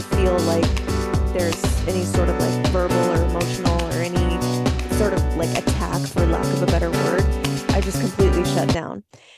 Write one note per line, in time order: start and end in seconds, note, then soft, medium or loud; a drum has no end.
0.00 0.10 A4 loud
0.00 closed hi-hat medium
0.00 shaker medium
0.11 0.24 G1 loud
0.11 0.85 G3 medium
0.11 0.85 B3 medium
0.11 0.85 F#4 medium
0.11 0.86 A4 medium
0.11 kick loud
0.11 closed hi-hat medium
0.11 shaker medium
0.25 closed hi-hat medium
0.25 shaker soft
0.38 0.59 G2 medium
0.38 open hi-hat loud
0.38 shaker medium
0.51 closed hi-hat medium
0.51 shaker medium
0.63 0.74 G1 medium
0.63 kick loud
0.63 snare loud
0.63 closed hi-hat medium
0.63 shaker medium
0.77 finger snap medium
0.77 shaker soft
0.87 0.99 G2 loud
0.87 2.11 G3 medium
0.87 2.11 B3 medium
0.87 2.12 F#4 medium
0.87 2.12 A4 medium
0.87 kick medium
0.87 open hi-hat medium
0.87 shaker medium
1.01 closed hi-hat medium
1.01 shaker soft
1.14 1.25 G1 loud
1.14 kick loud
1.14 closed hi-hat medium
1.14 shaker medium
1.27 shaker soft
1.39 1.50 G2 loud
1.39 open hi-hat loud
1.39 shaker medium
1.51 finger snap medium
1.51 muted fingered electric bass stroke soft
1.51 closed hi-hat medium
1.51 shaker medium
1.64 1.85 G1 medium
1.64 kick loud
1.64 snare loud
1.64 closed hi-hat medium
1.64 shaker medium
1.77 snare soft
1.77 closed hi-hat medium
1.77 shaker soft
1.89 2.11 G2 loud
1.89 open hi-hat loud
1.89 shaker medium
2.02 closed hi-hat medium
2.02 shaker medium
2.14 2.25 B1 medium
2.14 2.87 F#3 medium
2.14 2.87 B3 medium
2.14 2.87 D4 medium
2.14 2.88 A4 medium
2.14 kick loud
2.14 closed hi-hat medium
2.14 shaker medium
2.27 shaker soft
2.40 2.61 B2 medium
2.40 open hi-hat loud
2.40 shaker medium
2.53 closed hi-hat medium
2.53 shaker soft
2.64 2.76 B1 medium
2.64 kick loud
2.64 snare loud
2.64 closed hi-hat medium
2.64 shaker medium
2.79 shaker soft
2.89 3.01 B2 medium
2.89 4.13 F#3 medium
2.89 4.13 B3 medium
2.89 4.13 D4 medium
2.89 4.14 A4 medium
2.89 snare soft
2.89 open hi-hat medium
2.89 shaker medium
3.03 closed hi-hat medium
3.03 shaker soft
3.15 3.26 B1 loud
3.15 kick loud
3.15 closed hi-hat medium
3.15 shaker medium
3.29 shaker soft
3.41 3.52 B2 medium
3.41 finger snap medium
3.41 open hi-hat medium
3.41 shaker medium
3.54 muted fingered electric bass stroke soft
3.54 closed hi-hat medium
3.54 shaker medium
3.65 3.77 B1 loud
3.65 kick loud
3.65 snare loud
3.65 closed hi-hat medium
3.65 shaker medium
3.79 finger snap medium
3.79 closed hi-hat medium
3.79 shaker soft
3.91 4.02 B2 loud
3.91 open hi-hat medium
3.91 shaker medium
4.04 closed hi-hat medium
4.04 shaker soft
4.15 4.27 B1 loud
4.15 4.88 F#3 medium
4.15 4.89 B3 medium
4.15 4.89 D4 medium
4.15 4.89 F#4 medium
4.15 kick loud
4.15 closed hi-hat medium
4.15 shaker medium
4.30 shaker soft
4.41 4.63 B2 medium
4.41 open hi-hat loud
4.41 shaker medium
4.54 closed hi-hat medium
4.54 shaker soft
4.66 4.77 B1 medium
4.66 kick loud
4.66 snare loud
4.66 closed hi-hat medium
4.66 shaker medium
4.79 finger snap medium
4.79 shaker soft
4.90 5.03 B2 loud
4.90 5.90 F#3 medium
4.90 5.91 B3 medium
4.90 5.91 D4 medium
4.90 5.92 A4 medium
4.90 kick medium
4.90 open hi-hat medium
4.90 shaker medium
5.04 closed hi-hat medium
5.04 shaker medium
5.17 5.28 B1 loud
5.17 kick loud
5.17 closed hi-hat medium
5.17 shaker medium
5.30 shaker soft
5.42 5.53 B2 medium
5.42 open hi-hat loud
5.42 shaker medium
5.55 finger snap medium
5.55 muted fingered electric bass stroke soft
5.55 closed hi-hat medium
5.55 shaker medium
5.67 5.78 B1 loud
5.67 kick loud
5.67 snare loud
5.67 closed hi-hat medium
5.67 shaker medium
5.80 closed hi-hat medium
5.80 shaker soft
5.93 6.04 C#3 loud
5.93 open hi-hat medium
5.93 shaker medium
6.06 closed hi-hat medium
6.06 shaker medium
6.17 6.29 C#2 loud
6.17 6.90 G3 medium
6.17 6.90 B3 medium
6.17 6.91 C#4 medium
6.17 6.91 A4 medium
6.17 kick loud
6.17 closed hi-hat medium
6.17 shaker medium
6.32 shaker soft
6.43 6.64 C#3 medium
6.43 open hi-hat loud
6.43 shaker medium
6.56 closed hi-hat medium
6.56 shaker medium
6.68 6.79 C#2 medium
6.68 kick loud
6.68 snare loud
6.68 closed hi-hat loud
6.68 shaker medium
6.81 shaker soft
6.93 7.04 C#3 loud
6.93 8.16 G3 medium
6.93 8.16 B3 medium
6.93 8.17 C#4 medium
6.93 8.17 A4 medium
6.93 snare soft
6.93 open hi-hat loud
6.93 shaker medium
7.06 closed hi-hat medium
7.06 shaker medium
7.18 7.30 C#2 loud
7.18 kick loud
7.18 closed hi-hat medium
7.18 shaker medium
7.31 shaker soft
7.44 7.55 C#3 medium
7.44 finger snap medium
7.44 open hi-hat loud
7.44 shaker loud
7.57 muted fingered electric bass stroke soft
7.57 closed hi-hat medium
7.57 shaker soft
7.69 7.80 C#2 loud
7.69 kick loud
7.69 snare loud
7.69 closed hi-hat medium
7.69 shaker medium
7.82 finger snap medium
7.82 closed hi-hat medium
7.82 shaker soft
7.94 8.05 C#3 loud
7.94 open hi-hat medium
7.94 shaker loud
8.07 closed hi-hat medium
8.07 shaker medium
8.19 8.30 C#2 loud
8.19 8.76 G3 medium
8.19 8.76 B3 medium
8.19 8.76 C#4 medium
8.19 8.76 G4 medium
8.19 kick loud
8.19 closed hi-hat medium
8.19 shaker medium
8.32 closed hi-hat medium
8.32 shaker soft
8.45 8.66 C#3 medium
8.45 open hi-hat loud
8.45 shaker medium
8.58 closed hi-hat medium
8.58 shaker medium
8.69 8.76 C#2 medium
8.69 kick loud
8.69 snare loud
8.69 closed hi-hat medium
8.69 shaker medium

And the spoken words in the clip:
feel like there's any sort of like verbal or emotional or any sort of like attack for lack of a better word i just completely shut down.